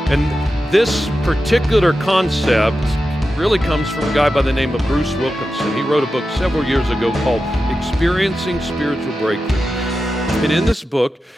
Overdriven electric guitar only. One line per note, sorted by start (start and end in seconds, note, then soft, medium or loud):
0.06 0.45 D3 medium
0.06 0.46 A3 medium
0.06 0.45 D4 medium
0.06 0.45 F#4 medium
0.46 0.83 D3 medium
0.46 0.85 A3 medium
0.46 0.84 D4 medium
0.46 0.85 F#4 medium
0.84 1.22 D3 medium
0.84 1.23 A3 medium
0.84 1.23 D4 medium
0.84 1.24 F#4 medium
1.23 1.62 D3 medium
1.23 1.63 A3 medium
1.23 1.63 D4 medium
1.23 1.63 F#4 medium
1.63 2.01 D3 medium
1.63 2.01 A3 medium
1.63 2.02 D4 loud
1.63 2.02 F#4 medium
2.02 2.42 D3 medium
2.02 2.42 A3 medium
2.02 2.43 D4 medium
2.02 2.43 F#4 medium
2.43 2.82 D3 medium
2.43 2.83 A3 medium
2.43 2.83 D4 medium
2.43 2.84 F#4 medium
2.83 3.20 D3 medium
2.83 3.20 A3 medium
2.83 3.20 D4 medium
2.83 3.21 F#4 medium
3.22 3.61 A2 medium
3.22 3.62 E3 medium
3.22 3.62 A3 medium
3.22 3.62 C#4 medium
3.22 3.62 E4 medium
3.62 3.99 A2 medium
3.62 4.01 E3 medium
3.62 4.00 A3 medium
3.62 4.01 C#4 medium
3.62 4.02 E4 medium
4.01 4.40 A2 medium
4.01 4.41 E3 medium
4.01 4.41 A3 medium
4.01 4.41 C#4 loud
4.01 4.42 E4 medium
4.41 4.78 A2 medium
4.41 4.78 E3 medium
4.41 4.79 A3 medium
4.41 4.79 C#4 medium
4.41 4.80 E4 medium
4.79 5.19 A2 medium
4.79 5.19 E3 medium
4.79 5.20 A3 medium
4.79 5.20 C#4 loud
4.79 5.20 E4 medium
5.20 5.57 A2 medium
5.20 5.58 E3 medium
5.20 5.58 A3 medium
5.20 5.58 C#4 medium
5.20 5.59 E4 medium
5.58 5.96 A2 medium
5.58 5.96 E3 medium
5.58 5.97 A3 medium
5.58 5.97 C#4 medium
5.58 5.97 E4 medium
5.97 6.34 A2 medium
5.97 6.34 E3 medium
5.97 6.34 A3 medium
5.97 6.34 C#4 medium
5.97 6.35 E4 medium
6.37 6.76 E3 medium
6.37 6.76 G#3 medium
6.37 6.76 B3 medium
6.37 6.77 E4 loud
6.77 7.13 E3 medium
6.77 7.13 G#3 medium
6.77 7.13 B3 medium
6.77 7.14 E4 medium
7.14 7.51 E3 medium
7.14 7.52 G#3 medium
7.14 7.53 B3 loud
7.14 7.53 E4 medium
7.53 7.91 E3 medium
7.53 7.91 G#3 medium
7.53 7.92 B3 medium
7.53 7.93 E4 medium
7.92 8.29 E3 medium
7.92 8.30 G#3 medium
7.92 8.31 B3 medium
7.92 8.31 E4 medium
8.31 8.68 E3 medium
8.31 8.69 G#3 medium
8.31 8.69 B3 medium
8.31 8.70 E4 medium
8.70 9.08 E3 medium
8.70 9.09 G#3 medium
8.70 9.09 B3 medium
8.70 9.09 E4 medium
9.09 9.47 E3 medium
9.09 9.47 G#3 medium
9.09 9.47 B3 medium
9.09 9.47 E4 medium
9.48 10.26 B2 medium
9.48 10.26 F#3 medium
9.48 10.26 B3 loud
10.28 10.66 E3 medium
10.28 10.66 B3 medium
10.28 10.66 E4 loud
10.67 10.73 F#3 medium
10.67 10.73 C#4 medium
10.67 10.73 F#4 medium